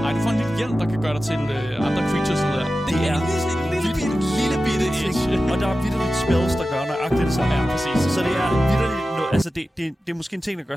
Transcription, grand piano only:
Already playing: A1 A2 E3 B3 C#4 A4
0.68 A1 A2 E3 A3 D4 F#4
1.78 G1 G2 D3 A3 B3 G4
2.90 E2 E3 G3 B3
2.94 E4
4.00 D2 D3 E3 A3 D4
4.04 F#4
5.11 B1 B2 D#3 A3 B3 F#4
6.27 E2 E3 G3 B3 G4
7.11 B1 B2 E3 G3 B3 G4
7.39 B1 B2 D#3 F#3 B3 F#4
7.94 F#1 F#2 D#3 F#3 B3 F#4
8.30 A1
8.37 A#1
8.43 B1
8.50 C2 C3 E3 G3 C4 G4
9.33 G1 G2 E3 G3 C4 G4

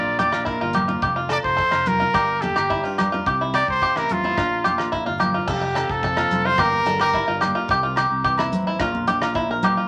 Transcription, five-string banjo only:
Already playing: F4
0.19 G4
0.32 F4
0.45 E4
0.61 F4
0.75 G4
0.88 F4
1.02 G4
1.16 F4
1.29 A4
1.57 A4
1.71 F4
2.00 F4
2.14 G4
2.42 A4
2.56 G4
2.70 E4
2.84 F4
2.98 G4
3.12 F4
3.27 G4
3.41 E4
3.54 G4
3.82 G4
3.96 E4
4.25 E4
4.38 F4
4.64 G4
4.78 F4
4.92 E4
5.06 F4
5.20 G4
5.34 F4
5.47 A4
5.61 muted five-string banjo stroke
5.75 A4
6.04 A4
6.17 F4
6.45 F4
6.59 G4
6.86 A4
7.01 G4
7.14 E4
7.28 F4
7.41 G4
7.55 F4
7.71 G4
7.83 F4
7.97 G4
8.24 G4
8.39 E4
8.67 E4
8.80 F4
9.08 G4
9.22 F4
9.35 E4
9.51 A#4
9.64 G4
9.77 F4

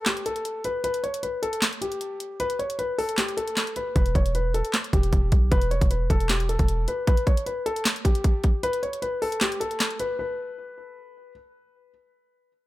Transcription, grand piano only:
0.06 G4
0.26 A4
0.65 B4
0.84 B4
1.04 C#5
1.23 B4
1.43 A4
1.81 G4
2.40 B4
2.59 C#5
2.79 B4
2.98 A4
3.18 G4
3.37 A4
3.76 B4
3.96 B4
4.15 C#5
4.35 B4
4.54 A4
4.93 G4
5.52 B4
5.71 C#5
5.91 B4
6.10 A4
6.30 G4
6.49 A4
6.88 B4
7.07 B4
7.27 C#5
7.46 B4
7.66 A4
8.05 G4
8.63 B4
8.83 C#5
9.02 B4
9.22 A4
9.41 G4
9.60 A4
10.00 B4
10.19 B4

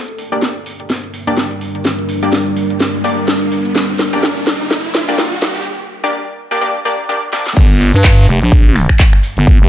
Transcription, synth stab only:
0.32 A#3 D4 G4 D5
1.27 A#3 D4 G4 D5
2.23 A#3 D4 G4 D5
3.04 A#3 D4 G4 D5
4.13 A#3 D4 G4 D5
5.08 A#3 D4 G4 D5
6.04 A#3 D4 G4 D5
6.51 A#3 D4 G4 D5
6.61 A#3 D4 G4 D5
6.85 A#3 D4 G4 D5
7.09 A#3 D4 G4 D5
7.33 A#3 D4 G4 D5

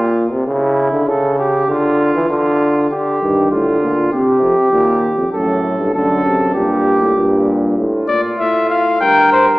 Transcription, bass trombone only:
3.22 G2
3.52 A2
3.82 A#2
4.12 C3
4.41 F2
4.72 D#2
5.18 F2
5.33 F#2
5.79 G2
5.94 F#2
6.55 G2
7.01 A2
7.16 G2
7.78 A2
8.09 A#2
8.39 A2
9.01 G2

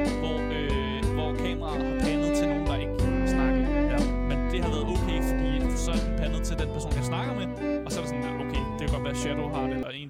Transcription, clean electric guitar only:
Already playing: D3 G3 G4
0.04 D4
0.37 G4
0.69 B4
1.02 G3
1.35 D4
1.68 G4
2.00 D4
2.33 G4
2.66 B4
2.99 F#3
3.31 C4
3.63 E4
4.30 E4
4.62 A4
4.95 F#3
5.61 E4
5.93 C4
6.26 E4
6.59 A4
6.92 B2
7.25 D4
7.57 G4
7.90 D4
8.22 G4
8.55 B4
9.21 D4
9.54 G4

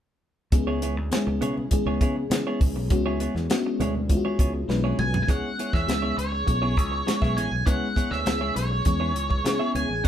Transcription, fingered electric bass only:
0.52 C#2
0.97 D2
1.27 C#2
1.42 C#3
1.86 C#2
2.01 C#3
2.30 C#3
2.61 C#2
2.75 B1
2.90 C#2
3.35 E2
3.80 D2
4.39 C#2
4.68 B1
4.98 B1
5.28 C#2
5.73 E2
5.87 C#2
6.17 C#2
6.48 B1
6.77 C#2
7.22 B1
7.37 A1
7.52 B1
7.67 C#2
8.11 D2
8.26 C#2
8.56 B1
8.86 E2
9.15 C#2
9.45 C#3
9.75 C#2
9.89 A1
10.04 B1

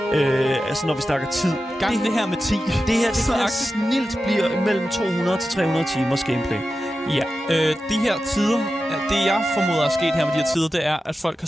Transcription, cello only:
Already playing: A#4
0.45 G#4
1.17 F4
1.90 D#4
2.70 G#4
3.44 A#4
4.15 C5
4.86 A#4
5.56 G4
6.30 F4
7.08 A#4
7.78 C#5
8.80 D#5
9.14 F5
9.84 E5

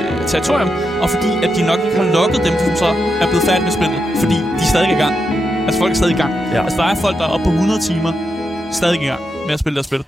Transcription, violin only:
0.10 F#5
2.31 G#5
4.55 A5
4.93 G#5
5.32 F#5
6.11 F#5
6.98 G#5
7.89 G#5
8.86 C#5

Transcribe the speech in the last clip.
territorium, og fordi at de nok ikke har lukket dem, der som så er blevet færdige med spillet, fordi mm. de er stadig i gang. Altså folk er stadig i gang. Ja. Altså der er folk, der er oppe på 100 timer, stadig i gang med at spille deres spil.